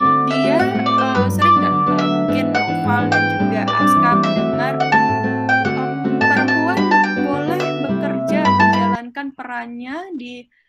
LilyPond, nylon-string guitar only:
\new Staff \with { instrumentName = "Nylon-string guitar" } { \time 4/4 \key g \major \tempo 4 = 107 << { <a c' fis'>8. <a c' fis'>8 <a c' fis'>8. <fis b d'>8 r16 <fis b d'>8 <fis b d'>8. | <e b d'>8 r16 <e b d'>8 <e b d'>8. <g c' d'>8 r16 <g c' d'>8 <g c' d'>8 <a c' fis'>16~ | <a c' fis'>8. <a c' fis'>8 <a c' fis'>8. <a c' fis'>8 r16 <a c' fis'>8 <a c' fis'>8. | <b d' fis'>8. <b d' fis'>8 <b d' fis'>8. <g a e'>8 r16 <g a e'>8 <g a e'>8. | } \\ { d4 a,4 g,4 d4 | gis,4 gis,4 a,4 e4 | d4 a,4 d4 a,4 | g4 d4 c4 g,4 | } >> }